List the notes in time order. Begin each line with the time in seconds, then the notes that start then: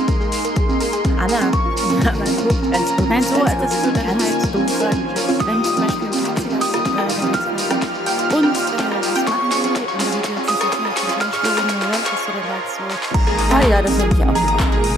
Already playing: G#1 G#3 A#3 D#4 G#4 A#4 C6, riser
0.08 A#4, kick, closed hi-hat, shekere
0.21 G#4, shekere
0.32 open hi-hat, shekere
0.45 A#4, closed hi-hat, shekere
0.56 G#4, kick, closed hi-hat, shekere
0.69 high conga, shekere
0.80 A#4, open hi-hat, shekere
0.93 G#4, closed hi-hat, shekere
1.05 G#3 A#3 D#4 G#4 A#4, kick, closed hi-hat, high conga, shekere
1.17 A#4
1.29 G#4, open hi-hat, shekere
1.41 closed hi-hat, high conga, shekere
1.53 A#1 F3 A#3 C#4 F4 A#4 C#6, kick, closed hi-hat, shekere
1.66 F4
1.77 open hi-hat, shekere
1.90 A#4, closed hi-hat, high conga, shekere
2.01 F4, kick, closed hi-hat, shekere
2.14 shekere
2.26 A#4, open hi-hat, high conga, shekere
2.38 F4, closed hi-hat, shekere
2.50 kick, closed hi-hat, shekere
2.62 A#4, high conga, shekere
2.74 F4 A#5, open hi-hat, shekere
2.87 closed hi-hat, shekere
2.98 F3 A#3 C#4 F4 A#4, kick, closed hi-hat, high conga, shekere
3.11 F4
3.22 open hi-hat, shekere
3.35 A#4, closed hi-hat, high conga, shekere
3.47 F3 A#3 C#4 D#4 F4 A#4 G#5, kick, closed hi-hat, shekere
3.71 A#4, open hi-hat, shekere
3.83 F4, closed hi-hat, high conga, shekere
3.95 kick, closed hi-hat, shekere
4.07 A#4, shekere
4.19 F4, open hi-hat, shekere
4.32 closed hi-hat, shekere
4.43 A#4, kick, closed hi-hat, shekere
4.56 F4, high conga, shekere
4.68 F3 A#3 C#4 F4 C5, open hi-hat, shekere
4.80 A#4, closed hi-hat, shekere
4.92 F4, kick, closed hi-hat, high conga, shekere
5.16 F3 A#3 C#4 F4 A#4 C#5, open hi-hat, shekere
5.29 F4, open hi-hat, high conga, shekere
5.40 D#2 D#3 G3 A#3 D#4 F4 G4 D#6, kick, snare, closed hi-hat, shekere
5.53 G5
5.64 F4, open hi-hat, shekere
5.77 closed hi-hat, high conga, low conga, shekere
5.89 G5, kick, snare, closed hi-hat, shekere
6.01 F4, shekere
6.12 open hi-hat, high conga, shekere
6.25 G5, closed hi-hat, shekere
6.37 F4, kick, snare, closed hi-hat, shekere
6.50 high conga, shekere
6.61 G5 D#6, open hi-hat, shekere
6.74 F4, cross-stick, closed hi-hat, shekere
6.85 G3 A#3 D#4 F4 G4, kick, snare, closed hi-hat, high conga, shekere
6.98 G5, cross-stick
7.09 F4, open hi-hat, shekere
7.22 closed hi-hat, high conga, low conga, shekere
7.33 A#3 D#4 F4 G4 G5 F6, kick, snare, closed hi-hat, shekere
7.46 F4
7.58 open hi-hat, shekere
7.70 G5, cross-stick, closed hi-hat, high conga, low conga, shekere
7.81 F4, kick, snare, closed hi-hat, shekere
7.94 shekere
8.06 G5, open hi-hat, shekere
8.19 F4, closed hi-hat, shekere
8.30 kick, snare, closed hi-hat, shekere
8.43 G5, cross-stick, high conga, shekere
8.54 F4, open hi-hat, shekere
8.67 closed hi-hat, shekere
8.78 G3 A#3 D#4 F4 G4 G5, kick, snare, closed hi-hat, high conga, shekere
8.92 F4, cross-stick
9.03 open hi-hat, shekere
9.16 G5, closed hi-hat, high conga, shekere
9.27 C#2 C#3 F3 G#3 C#4 F4 G#4 C#6, kick, snare, closed hi-hat, shekere
9.51 C#6, snare, open hi-hat, shekere
9.64 F4, closed hi-hat, high conga, low conga, shekere
9.75 kick, snare, closed hi-hat, shekere
9.88 C#6, shekere
10.00 F4, snare, open hi-hat, high conga, shekere
10.12 closed hi-hat, shekere
10.24 C#6, kick, snare, closed hi-hat, shekere
10.36 F4, high conga, shekere
10.48 D#6, snare, open hi-hat, shekere
10.61 C#6, cross-stick, closed hi-hat, shekere
10.72 F3 G#3 C#4 F4 G#4, kick, snare, closed hi-hat, high conga, shekere
10.85 cross-stick
10.97 C#6, snare, open hi-hat, shekere
11.09 F4, closed hi-hat, high conga, low conga, shekere
11.21 F3 G#3 C#4 F4 G#4 F6, kick, snare, closed hi-hat, shekere
11.33 C#6, snare, closed hi-hat, shekere
11.44 F4, snare, open hi-hat, shekere
11.58 cross-stick, snare, closed hi-hat, high conga, low conga, shekere
11.69 C#6, kick, snare, closed hi-hat, shekere
11.81 F4, snare, shekere
11.93 snare, open hi-hat, high conga, shekere
12.05 C#6, snare, closed hi-hat, shekere
12.42 F3 G#3 C#4 F4 A#4
12.90 F3 G#3 C#4 F4 C#5, snare
13.03 snare
13.14 G#1 G#3 A#3 D#4 G#4 A#5, kick, closed hi-hat, crash
13.27 G#4, cross-stick
13.39 D#6, clap, open hi-hat
13.51 cross-stick, closed hi-hat, high conga
13.63 G#4, kick, clap, closed hi-hat
13.75 D#6
13.87 open hi-hat, high conga
13.99 G#4, closed hi-hat
14.11 D#6, kick, closed hi-hat
14.24 high conga
14.35 G#4 A#5, open hi-hat, low conga
14.48 D#6, closed hi-hat
14.60 G#3 A#3 D#4 A#4, kick, clap, closed hi-hat, high conga
14.72 G#4
14.84 D#6, open hi-hat